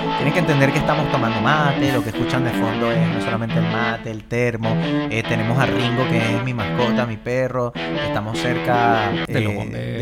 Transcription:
\new Staff \with { instrumentName = "Overdriven electric guitar" } { \clef bass \time 4/4 \key a \major \tempo 4 = 155 <a, e a cis' a'>8 <a cis' a'>8 <e a cis' a'>8 <a cis' a'>8 <a, e a cis' a'>8 <a cis' a'>8 <e a cis' a'>4 | <e, e>8 <d d'>8 r8 <e, e>4 <g, g>8 <ais, ais>8 <e, e>8 | <g, g>8 r8 <e, e>8 <a, a>8 r2 | <e, e>8 <d d'>8 r8 <e, e>4 <g, g>8 <ais, ais>8 <e, e>8 |
<g, g>8 r8 <e, e>8 <a, a>8 r2 | <e, e>8 <d d'>8 r8 <e, e>4 <g, g>8 <ais, ais>8 <e, e>8 | }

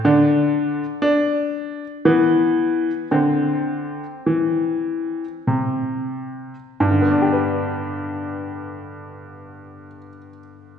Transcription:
<<
  \new Staff \with { instrumentName = "Grand piano" } { \time 3/4 \key g \major \tempo 4 = 50 d'2 b4 | c'2. | <g, d b d' g' b'>2. | }
  \new Staff \with { instrumentName = "Grand piano" } { \clef bass \time 3/4 \key g \major d4 d'4 e4 | d4 e4 c4 | r2. | }
>>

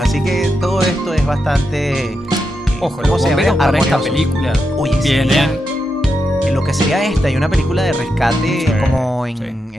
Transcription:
<<
  \new Staff \with { instrumentName = "Synth bell" } { \time 4/4 \key f \mixolydian \tempo 4 = 80 bes''8 r16 d'''16 r16 c'''16 r16 bes''8 r16 d'''16 r16 c'''8. r16 | a''8 r16 d'''16 r16 c'''16 r16 a''8 r16 d'''16 r8. c'''16 r16 | bes''8 r16 c'''16 r16 des'''16 r16 c'''8 r16 bes''16 r16 c'''8. r16 | }
  \new Staff \with { instrumentName = "Soft synth lead" } { \time 4/4 \key f \mixolydian g'4 r2. | a'8 bes'8 c''4 d''8. c''8. d''8 | des''4 aes'4 bes'4. r8 | }
  \new Staff \with { instrumentName = "Reed electric piano" } { \time 4/4 \key f \mixolydian <a bes d' f'>4 <bes d' f' c''>2 r4 | <c' ees' g' a'>4 <c' ees' g' a'>2 r4 | <des' ees' aes' bes'>4 <des' ees' aes' bes'>4 <c' ees' g' bes'>2 | }
  \new Staff \with { instrumentName = "Clean electric guitar" } { \time 4/4 \key f \mixolydian g8 f'4 bes8 f'8 bes8 f'8 bes8 | f8 ees'8 a'8 c'8 ees'8 c'8 ees'8 c'8 | ges8 ees'8 aes'8 bes8 f8 bes8 ees'8 bes8 | }
  \new Staff \with { instrumentName = "Picked electric bass" } { \clef bass \time 4/4 \key f \mixolydian g,,8 g,,8. r16 g,,2 r8 | f,,8 f,,8. r16 f,,4 a,,4 r8 | ges,,8 ges,,8. r16 ges,,8 f,,16 g,,16 r16 a,,16 bes,,16 r16 g,,16 f,,16 | }
  \new DrumStaff \with { instrumentName = "Drums" } \drummode { \time 4/4 <hh bd>16 sn16 hh8 <hh sn>8 <hh bd>8 <hh bd>8 hh8 <hh sn>8 <hh bd>8 | <hh bd>16 sn16 hh8 <hh sn>8 hh8 <hh bd>8 <hh bd>8 <hh sn>8 hh8 | <hh bd>8 hh8 <hh sn>8 <hh bd>8 <hh bd>8 hh8 sn16 tommh16 toml16 tomfh16 | }
>>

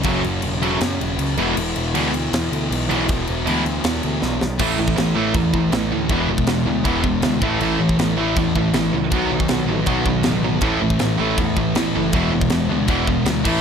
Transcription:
<<
  \new Staff \with { instrumentName = "Distorted electric guitar" } { \clef bass \time 4/4 \key a \major \tempo 4 = 159 <fis cis' fis' a'>8 r4 <fis cis' fis' a'>8 r4. <e gis b e' gis'>8 | r4 <e gis b e' gis'>8 r2 <e gis b e' gis'>8 | r4 <e gis b e' gis'>8 r2 r8 | <a, e a>8 <a, e>8 <a, e>8 <a, e a>8 <a, e>8 <a, e>8 <a, e>8 <a, e>8 |
<e gis b>8 <e gis>8 <e gis>8 <e gis>8 <e gis b>8 <e gis>8 <e gis>8 <a, e a>8 | <a, e a>8 <a, e>8 <a, e>8 <a, e a>8 <a, e>8 <a, e>8 <a, e>8 <a, e>8 | <b, dis fis>8 <b, dis>8 <b, dis>8 <b, dis>8 <b, dis fis>8 <b, dis>8 <b, dis>8 <b, dis>8 | <a, e a>8 <a, e>8 <a, e>8 <a, e a>8 <a, e>8 <a, e>8 <a, e>8 <a, e>8 |
<e gis b>8 <e gis>8 <e gis>8 <e gis>8 <e gis b>8 <e gis>8 <e gis>8 <a, e a>8 | }
  \new Staff \with { instrumentName = "Distorted electric guitar" } { \clef bass \time 4/4 \key a \major <fis, cis fis>2.~ <fis, cis fis>8 <e, b, e>8~ | <e, b, e>2.~ <e, b, e>8 <e, b, e>8~ | <e, b, e>2.~ <e, b, e>8 r8 | <a, e a>4. <a, e a>4. <a, e a>4 |
<e, b, e>4. <e, b, e>4. <e, b, e>8 <a, e a>8~ | <a, e a>4 <a, e a>4. <a, e a>4 r8 | <b, fis b>4. <b, fis b>4. <b, fis b>4 | <a, e a>4. <a, e a>4. <a, e a>4 |
<e, b, e>4. <e, b, e>4. <e, b, e>8 <a, e a>8 | }
  \new Staff \with { instrumentName = "Distorted electric guitar" } { \clef bass \time 4/4 \key a \major <fis, cis fis>8 r4 <fis, cis fis>8 r4. <e, b, e>8 | r4 <e, b, e>8 r2 <e, b, e>8 | r4 <e, b, e>8 r2 r8 | <a, e a>8 <a, e>8 <a, e>8 <a, e a>8 <a, e>8 <a, e>8 <a, e>8 <a, e>8 |
<e, b, e>8 <e, b,>8 <e, b,>8 <e, b,>8 <e, b, e>8 <e, b,>8 <e, b,>8 <a, e a>8 | <a, e a>8 <a, e>8 <a, e>8 <a, e a>8 <a, e>8 <a, e>8 <a, e>8 <a, e>8 | <b, fis b>8 <b, fis>8 <b, fis>8 <b, fis>8 <b, fis b>8 <b, fis>8 <b, fis>8 <b, fis>8 | <a, e a>8 <a, e>8 <a, e>8 <a, e a>8 <a, e>8 <a, e>8 <a, e>8 <a, e>8 |
<e, b, e>8 <e, b,>8 <e, b,>8 <e, b,>8 <e, b, e>8 <e, b,>8 <e, b,>8 <a, e a>8 | }
  \new Staff \with { instrumentName = "Picked electric bass" } { \clef bass \time 4/4 \key a \major fis,,8 fis,,8 e,,4 fis,8 e,,8 cis,8 e,,8 | e,,8 e,,8 d,4 e,8 d,8 b,,8 b,,8 | e,,8 e,,8 d,4 e,8 d,8 b,,8 b,,8 | a,,8 a,,8 a,,8 a,,8 e,8 a,,8 a,,8 d,8 |
e,,8 e,,8 e,,8 d,8 e,,4 d,8 a,,8 | a,,8 a,,8 a,,8 a,,8 e,8 a,,8 a,,8 cis,8 | b,,8 b,,8 b,,8 a,,8 b,,4 a,,4 | a,,8 a,,8 a,,8 a,,8 e,8 a,,8 a,,8 fis,,8 |
e,,8 e,,8 e,,8 d,8 e,,4 d,8 a,,8 | }
  \new DrumStaff \with { instrumentName = "Drums" } \drummode { \time 4/4 <cymc bd>8 cymc8 cymc8 cymc8 <cymc sn>8 cymc8 cymc8 cymc8 | cymc8 cymc8 cymc8 cymc8 <cymc sn>8 cymc8 cymc8 cymc8 | <cymc bd>8 cymc8 cymc8 cymc8 <cymc sn>8 cymc8 sn8 sn8 | <cymc bd>8. bd16 <cymc sn>4 <cymc bd>8 bd8 <cymc sn>4 |
<cymc bd>8. bd16 <cymc sn>4 <cymc bd>8 bd8 <cymc sn>8 bd8 | cymc8. bd16 <cymc sn>4 <cymc bd>8 bd8 <cymc sn>4 | <cymc bd>8. bd16 <cymc sn>4 <cymc bd>8 bd8 <cymc sn>4 | <cymc bd>8. bd16 <cymc sn>4 <cymc bd>8 bd8 <cymc sn>4 |
<cymc bd>8. bd16 <cymc sn>4 <cymc bd>8 bd8 <cymc sn>8 <cymc bd>8 | }
>>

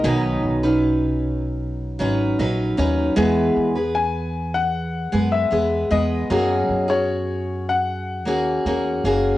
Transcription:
<<
  \new Staff \with { instrumentName = "Upright piano" } { \time 4/4 \key b \major \tempo 4 = 77 dis''8. r2. r16 | r4 gis''8. fis''4 e''8. dis''8~ | dis''8. cis''4 fis''4 r4 r16 | }
  \new Staff \with { instrumentName = "Steel-string acoustic guitar" } { \time 4/4 \key b \major <b, dis fis cis' dis' b'>8. <fis cis' dis' b'>4.~ <fis cis' dis' b'>16 <fis cis' dis' b'>8 <fis cis' dis' b'>8 <fis cis' dis' b'>8 | <e gis b gis' b'>8. <b gis' b'>4.~ <b gis' b'>16 <gis b gis' b'>8 <gis b gis' b'>8 <gis b gis' b'>8 | <fis ais cis' fis' gis'>8. <cis' fis' gis'>4.~ <cis' fis' gis'>16 <ais cis' fis' gis'>8 <ais cis' fis' gis'>8 <ais cis' fis' gis'>8 | }
  \new Staff \with { instrumentName = "Upright bass" } { \clef bass \time 4/4 \key b \major b,,8 b,,2 gis,,8 ais,,8 dis,8 | e,8 e,2 fis,8 e,8 e,8 | fis,8 fis,2 dis,8 e,8 fis,,8 | }
>>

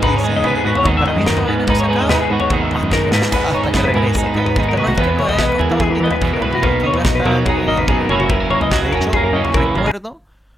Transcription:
<<
  \new Staff \with { instrumentName = "Clean electric guitar" } { \time 4/4 \key gis \minor \tempo 4 = 145 b'16 cis''16 b'16 dis''16 b'16 gis'16 b'16 cis''16 dis''16 e''16 dis''8 ais'8 b'8 | b'16 cis''16 b'16 dis''16 b'16 gis'16 b'16 cis''16 dis''16 e''16 dis''8 ais'8 b'8 | b'8 cis''16 dis''8 b'16 ais'8 gis'16 b'16 dis''16 b'16 gis'16 ais'16 b'16 fis'16 | b'8 cis''16 dis''8 b'16 ais'8 gis'16 ais'16 dis''16 b'16 gis'16 ais'16 b'16 fis'16 |
b'8 cis''16 dis''8 b'16 ais'8 gis'16 ais'16 dis''16 b'16 gis'16 ais'16 cis''16 fis'16 | ais'8 cis''16 dis''8 b'16 ais'8 gis'16 ais'16 dis''16 cis''16 ais'16 b'16 cis''16 gis'16 | }
  \new Staff \with { instrumentName = "Clean electric guitar" } { \time 4/4 \key gis \minor << { dis'4 b8 fis'2 r8 | dis'4 b8 fis'2 r8 | b8 dis'8 b8 e'16 fis'16 dis'8 b8 dis'8 fis'8 | b4 b8 gis'4 b4 b'8 |
ais8 dis'4 e'16 fis'16 dis'8 ais8 dis'8 <fis ais cis' e'>8 | b16 cis'16 ais8 fis'8 cis'8 ais8 cis'8 e'8 ais8 | } \\ { gis,8 gis4. dis4. gis,8~ | gis,8 gis4. dis4. gis,8 | gis,4. gis4. dis4 | e,4. e4. b,4 |
b,4. fis4. fis,8 fis,8~ | fis,4 fis4. cis4 fis,8 | } >> }
  \new Staff \with { instrumentName = "Overdriven electric guitar" } { \clef bass \time 4/4 \key gis \minor <gis, dis gis b dis'>8 <gis b dis'>8 <dis gis b dis'>8 <gis b dis'>8 <gis, dis gis b dis'>8 <gis b dis'>8 <dis gis b dis'>4 | <gis, dis gis b dis'>8 <gis b dis'>8 <dis gis b dis'>8 <gis b dis'>8 <gis, dis gis b dis'>8 <gis b dis'>8 <dis gis b dis'>4 | <gis, dis gis b dis'>4. <gis, dis gis b dis'>4. <gis, dis gis b dis'>4 | <e gis b e'>4. <e gis b e'>4. <e gis b e'>4 |
<b, fis b dis'>4. <b, fis b dis'>4. <b, fis b dis'>8 <fis, cis e ais e'>8~ | <fis, cis e ais e'>4 <fis, cis e ais e'>4. <fis, cis e ais e'>4 r8 | }
  \new Staff \with { instrumentName = "FM bass" } { \clef bass \time 4/4 \key gis \minor gis,8. dis,8 r16 gis,16 r16 dis,8 r16 fis,8. gis,16 r16 | gis,8. dis,8 r16 gis,16 r16 dis,8 r16 fis,8. gis,16 r16 | gis,8 r8 fis,8 gis,8 r8 gis,4~ gis,16 b,,16 | e,8. b,,8. e,16 e8 e16 e16 r16 e,16 r16 c,16 r16 |
b,,8 r8 ais,,8 b,8 r8 gis,,4 fis,,8~ | fis,,8. cis,8. fis,,16 fis,8 fis,16 fis,16 r16 ais,,8 gis,,8 | }
  \new DrumStaff \with { instrumentName = "Drums" } \drummode { \time 4/4 <bd tomfh>4 <tomfh toml>8. tomfh16 bd8 tomfh8 sn16 tomfh8. | <bd tomfh>4 <sn tomfh toml>8. tomfh16 <bd toml>8 tomfh8 <bd sn>8 sn16 sn16 | <cymc bd tomfh>8. tomfh16 <bd sn toml>8 tomfh8 <bd tomfh>8. tomfh16 bd8 toml16 toml16 | <bd tomfh>8 toml16 tomfh16 <bd sn toml>8 tomfh8 <bd tomfh>8. tomfh16 bd8 toml16 toml16 |
<bd tomfh>8. tomfh16 <bd sn toml>8 tomfh8 <bd tomfh>8. tomfh16 bd8 toml16 toml16 | <bd tomfh>8 toml16 tomfh16 <bd sn toml>8 tomfh8 <bd tomfh>8. tomfh16 bd8 toml16 toml16 | }
>>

